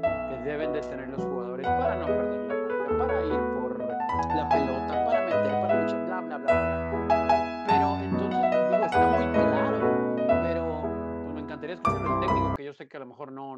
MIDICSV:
0, 0, Header, 1, 2, 480
1, 0, Start_track
1, 0, Key_signature, 4, "major"
1, 0, Tempo, 558140
1, 52, Time_signature, 3, 2, 24, 8
1, 1014, Tempo, 485830
1, 1494, Tempo, 432588
1, 2454, Tempo, 394997
1, 4374, Tempo, 419580
1, 5334, Tempo, 394737
1, 8694, Tempo, 413508
1, 10614, Tempo, 475436
1, 11574, Tempo, 515464
1, 13014, Tempo, 448766
1, 13757, End_track
2, 0, Start_track
2, 0, Title_t, "Grand piano"
2, 0, Program_c, 0, 0
2, 29, Note_on_c, 0, 76, 67
2, 52, Note_on_c, 0, 35, 41
2, 281, Control_c, 0, 64, 127
2, 516, Note_on_c, 0, 75, 49
2, 518, Note_off_c, 0, 35, 0
2, 521, Note_off_c, 0, 76, 0
2, 536, Note_on_c, 0, 66, 32
2, 537, Note_on_c, 0, 71, 36
2, 981, Note_off_c, 0, 66, 0
2, 982, Note_off_c, 0, 71, 0
2, 1006, Note_off_c, 0, 75, 0
2, 1013, Note_on_c, 0, 66, 29
2, 1014, Note_on_c, 0, 54, 31
2, 1017, Note_on_c, 0, 71, 33
2, 1030, Control_c, 0, 64, 0
2, 1454, Note_off_c, 0, 66, 0
2, 1455, Note_off_c, 0, 54, 0
2, 1456, Note_off_c, 0, 71, 0
2, 1466, Note_on_c, 0, 78, 78
2, 1480, Note_on_c, 0, 71, 57
2, 1492, Note_on_c, 0, 40, 43
2, 1693, Note_on_c, 0, 76, 49
2, 1702, Note_off_c, 0, 71, 0
2, 1708, Note_on_c, 0, 73, 42
2, 1711, Note_off_c, 0, 78, 0
2, 1723, Control_c, 0, 64, 127
2, 1940, Note_on_c, 0, 75, 67
2, 1946, Note_off_c, 0, 73, 0
2, 1950, Note_on_c, 0, 71, 52
2, 1956, Note_off_c, 0, 76, 0
2, 1956, Note_on_c, 0, 56, 33
2, 1958, Note_off_c, 0, 40, 0
2, 1961, Note_on_c, 0, 68, 37
2, 1963, Note_on_c, 0, 59, 33
2, 1984, Control_c, 0, 64, 0
2, 2409, Note_off_c, 0, 71, 0
2, 2420, Note_on_c, 0, 73, 61
2, 2434, Note_on_c, 0, 69, 45
2, 2438, Note_off_c, 0, 75, 0
2, 2656, Note_on_c, 0, 71, 62
2, 2669, Note_off_c, 0, 69, 0
2, 2679, Note_off_c, 0, 73, 0
2, 2761, Note_off_c, 0, 68, 0
2, 2779, Note_on_c, 0, 68, 44
2, 2796, Note_off_c, 0, 71, 0
2, 2876, Note_off_c, 0, 56, 0
2, 2880, Note_off_c, 0, 59, 0
2, 2881, Note_on_c, 0, 69, 64
2, 2909, Note_on_c, 0, 39, 42
2, 2915, Note_off_c, 0, 68, 0
2, 3010, Note_on_c, 0, 71, 47
2, 3026, Note_off_c, 0, 69, 0
2, 3131, Note_on_c, 0, 73, 62
2, 3146, Note_on_c, 0, 69, 45
2, 3152, Note_off_c, 0, 71, 0
2, 3169, Control_c, 0, 64, 127
2, 3387, Note_on_c, 0, 71, 62
2, 3392, Note_off_c, 0, 69, 0
2, 3394, Note_on_c, 0, 66, 46
2, 3396, Note_off_c, 0, 39, 0
2, 3403, Note_off_c, 0, 73, 0
2, 3413, Note_on_c, 0, 57, 34
2, 3414, Note_on_c, 0, 59, 35
2, 3436, Control_c, 0, 64, 0
2, 3963, Note_off_c, 0, 66, 0
2, 3997, Note_on_c, 0, 75, 46
2, 4003, Note_off_c, 0, 71, 0
2, 4114, Note_on_c, 0, 78, 51
2, 4126, Note_off_c, 0, 75, 0
2, 4241, Note_on_c, 0, 81, 47
2, 4244, Note_off_c, 0, 78, 0
2, 4321, Note_off_c, 0, 57, 0
2, 4321, Note_off_c, 0, 59, 0
2, 4351, Note_on_c, 0, 83, 78
2, 4367, Note_off_c, 0, 81, 0
2, 4384, Note_on_c, 0, 40, 46
2, 4464, Note_on_c, 0, 80, 52
2, 4477, Note_off_c, 0, 83, 0
2, 4576, Control_c, 0, 64, 127
2, 4588, Note_on_c, 0, 81, 64
2, 4593, Note_off_c, 0, 80, 0
2, 4603, Note_on_c, 0, 78, 54
2, 4829, Note_on_c, 0, 80, 78
2, 4832, Note_off_c, 0, 78, 0
2, 4841, Note_off_c, 0, 40, 0
2, 4841, Note_off_c, 0, 81, 0
2, 4844, Note_on_c, 0, 76, 62
2, 4855, Note_on_c, 0, 56, 35
2, 4856, Note_on_c, 0, 59, 34
2, 4863, Note_on_c, 0, 64, 38
2, 5297, Note_off_c, 0, 76, 0
2, 5307, Note_on_c, 0, 78, 73
2, 5321, Note_on_c, 0, 75, 56
2, 5323, Note_off_c, 0, 80, 0
2, 5349, Control_c, 0, 64, 0
2, 5544, Note_on_c, 0, 76, 70
2, 5547, Note_off_c, 0, 75, 0
2, 5556, Note_off_c, 0, 78, 0
2, 5564, Note_on_c, 0, 73, 59
2, 5750, Note_off_c, 0, 56, 0
2, 5750, Note_off_c, 0, 59, 0
2, 5754, Note_off_c, 0, 64, 0
2, 5771, Note_on_c, 0, 75, 85
2, 5777, Note_off_c, 0, 73, 0
2, 5782, Note_on_c, 0, 71, 66
2, 5783, Note_off_c, 0, 76, 0
2, 5801, Note_on_c, 0, 44, 50
2, 5992, Note_off_c, 0, 75, 0
2, 5997, Note_on_c, 0, 78, 73
2, 6003, Note_off_c, 0, 71, 0
2, 6010, Note_on_c, 0, 75, 55
2, 6019, Control_c, 0, 64, 127
2, 6236, Note_on_c, 0, 76, 71
2, 6249, Note_off_c, 0, 75, 0
2, 6255, Note_on_c, 0, 71, 57
2, 6260, Note_off_c, 0, 78, 0
2, 6263, Note_off_c, 0, 44, 0
2, 6266, Note_on_c, 0, 56, 40
2, 6269, Note_on_c, 0, 59, 41
2, 6273, Note_on_c, 0, 64, 43
2, 6289, Control_c, 0, 64, 0
2, 7178, Note_off_c, 0, 76, 0
2, 7183, Note_off_c, 0, 71, 0
2, 7189, Note_off_c, 0, 56, 0
2, 7191, Note_off_c, 0, 59, 0
2, 7193, Note_off_c, 0, 64, 0
2, 7196, Note_on_c, 0, 76, 88
2, 7213, Note_on_c, 0, 71, 67
2, 7233, Note_on_c, 0, 40, 53
2, 7487, Control_c, 0, 64, 127
2, 7702, Note_off_c, 0, 40, 0
2, 7729, Note_on_c, 0, 56, 46
2, 7741, Note_on_c, 0, 59, 43
2, 7745, Note_on_c, 0, 64, 48
2, 7910, Note_off_c, 0, 71, 0
2, 7940, Note_off_c, 0, 76, 0
2, 7947, Note_on_c, 0, 80, 76
2, 7958, Note_on_c, 0, 76, 69
2, 8167, Note_off_c, 0, 80, 0
2, 8185, Note_on_c, 0, 80, 88
2, 8192, Note_off_c, 0, 76, 0
2, 8213, Note_on_c, 0, 76, 64
2, 8228, Control_c, 0, 64, 0
2, 8650, Note_off_c, 0, 56, 0
2, 8656, Note_off_c, 0, 59, 0
2, 8658, Note_off_c, 0, 64, 0
2, 8659, Note_off_c, 0, 76, 0
2, 8662, Note_on_c, 0, 81, 99
2, 8677, Note_on_c, 0, 78, 73
2, 8678, Note_off_c, 0, 80, 0
2, 8688, Note_on_c, 0, 42, 57
2, 8914, Control_c, 0, 64, 127
2, 9153, Note_off_c, 0, 42, 0
2, 9163, Note_on_c, 0, 54, 48
2, 9165, Note_on_c, 0, 59, 47
2, 9180, Note_on_c, 0, 63, 46
2, 9187, Control_c, 0, 64, 0
2, 9363, Note_off_c, 0, 78, 0
2, 9392, Note_on_c, 0, 78, 76
2, 9402, Note_off_c, 0, 81, 0
2, 9525, Note_off_c, 0, 78, 0
2, 9526, Note_on_c, 0, 76, 65
2, 9633, Note_on_c, 0, 75, 86
2, 9651, Note_off_c, 0, 76, 0
2, 9652, Note_on_c, 0, 71, 60
2, 9869, Note_on_c, 0, 76, 69
2, 9872, Note_off_c, 0, 71, 0
2, 9879, Note_off_c, 0, 75, 0
2, 9985, Note_on_c, 0, 80, 57
2, 9996, Note_off_c, 0, 76, 0
2, 10070, Note_off_c, 0, 54, 0
2, 10071, Note_off_c, 0, 59, 0
2, 10079, Note_off_c, 0, 63, 0
2, 10098, Note_on_c, 0, 78, 105
2, 10110, Note_off_c, 0, 80, 0
2, 10118, Note_on_c, 0, 71, 80
2, 10123, Note_on_c, 0, 56, 45
2, 10128, Note_on_c, 0, 40, 56
2, 10134, Note_on_c, 0, 59, 42
2, 10138, Note_on_c, 0, 64, 41
2, 10336, Note_on_c, 0, 76, 62
2, 10337, Control_c, 0, 64, 127
2, 10338, Note_off_c, 0, 71, 0
2, 10345, Note_off_c, 0, 78, 0
2, 10346, Note_on_c, 0, 73, 51
2, 10570, Note_off_c, 0, 56, 0
2, 10575, Note_off_c, 0, 59, 0
2, 10577, Note_off_c, 0, 64, 0
2, 10585, Note_on_c, 0, 75, 83
2, 10591, Note_off_c, 0, 73, 0
2, 10600, Note_on_c, 0, 71, 69
2, 10604, Note_off_c, 0, 40, 0
2, 10605, Note_off_c, 0, 76, 0
2, 10605, Note_on_c, 0, 45, 53
2, 10605, Note_on_c, 0, 56, 38
2, 10613, Note_on_c, 0, 61, 43
2, 10620, Note_on_c, 0, 64, 43
2, 10630, Control_c, 0, 64, 0
2, 10812, Note_on_c, 0, 73, 69
2, 10827, Note_off_c, 0, 71, 0
2, 10836, Control_c, 0, 64, 127
2, 10838, Note_off_c, 0, 75, 0
2, 10941, Note_on_c, 0, 69, 51
2, 10950, Note_off_c, 0, 73, 0
2, 11042, Note_off_c, 0, 56, 0
2, 11046, Note_off_c, 0, 61, 0
2, 11049, Note_off_c, 0, 64, 0
2, 11053, Note_on_c, 0, 71, 66
2, 11068, Note_on_c, 0, 66, 55
2, 11069, Note_off_c, 0, 45, 0
2, 11071, Note_on_c, 0, 47, 48
2, 11073, Note_off_c, 0, 69, 0
2, 11080, Note_on_c, 0, 57, 34
2, 11080, Note_on_c, 0, 61, 37
2, 11091, Note_on_c, 0, 63, 33
2, 11101, Control_c, 0, 64, 0
2, 11321, Control_c, 0, 64, 127
2, 11415, Note_off_c, 0, 66, 0
2, 11431, Note_on_c, 0, 75, 63
2, 11434, Note_off_c, 0, 71, 0
2, 11531, Note_off_c, 0, 57, 0
2, 11531, Note_off_c, 0, 61, 0
2, 11537, Note_off_c, 0, 63, 0
2, 11545, Note_on_c, 0, 76, 72
2, 11552, Note_off_c, 0, 47, 0
2, 11559, Note_on_c, 0, 71, 52
2, 11564, Note_on_c, 0, 40, 49
2, 11565, Note_off_c, 0, 75, 0
2, 11587, Control_c, 0, 64, 0
2, 11796, Control_c, 0, 64, 127
2, 12039, Note_off_c, 0, 40, 0
2, 12051, Note_on_c, 0, 56, 35
2, 12051, Note_on_c, 0, 59, 34
2, 12058, Note_on_c, 0, 64, 40
2, 12564, Control_c, 0, 64, 0
2, 12746, Note_off_c, 0, 71, 0
2, 12776, Note_off_c, 0, 76, 0
2, 12973, Note_off_c, 0, 59, 0
2, 12974, Note_off_c, 0, 56, 0
2, 12977, Note_off_c, 0, 64, 0
2, 13000, Note_on_c, 0, 86, 96
2, 13016, Note_on_c, 0, 36, 52
2, 13017, Note_on_c, 0, 24, 43
2, 13225, Note_on_c, 0, 84, 68
2, 13238, Control_c, 0, 64, 127
2, 13244, Note_on_c, 0, 55, 36
2, 13245, Note_off_c, 0, 86, 0
2, 13247, Note_off_c, 0, 24, 0
2, 13247, Note_off_c, 0, 36, 0
2, 13251, Note_on_c, 0, 60, 38
2, 13262, Note_on_c, 0, 64, 41
2, 13459, Note_on_c, 0, 83, 89
2, 13467, Note_off_c, 0, 55, 0
2, 13471, Note_off_c, 0, 60, 0
2, 13477, Note_off_c, 0, 64, 0
2, 13480, Note_on_c, 0, 36, 49
2, 13482, Note_off_c, 0, 84, 0
2, 13486, Note_on_c, 0, 24, 47
2, 13720, Note_off_c, 0, 36, 0
2, 13723, Note_off_c, 0, 24, 0
2, 13757, Note_off_c, 0, 83, 0
2, 13757, End_track
0, 0, End_of_file